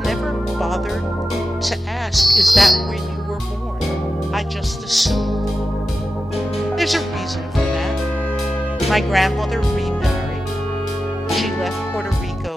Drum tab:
CC |------------|------------|------------|x-----------|
HH |x-x-x-x-x-x-|x-x-x-x-x-x-|x-x-x-------|--x-x-x-x-x-|
SD |------r-----|------r-----|------oo-o--|------o-----|
FT |------------|------------|----------oo|------------|
BD |o---------o-|o---------o-|o---o-------|o---------o-|

CC |------------|
HH |x-x-x-x-x-x-|
SD |------o-o---|
FT |------------|
BD |o---------o-|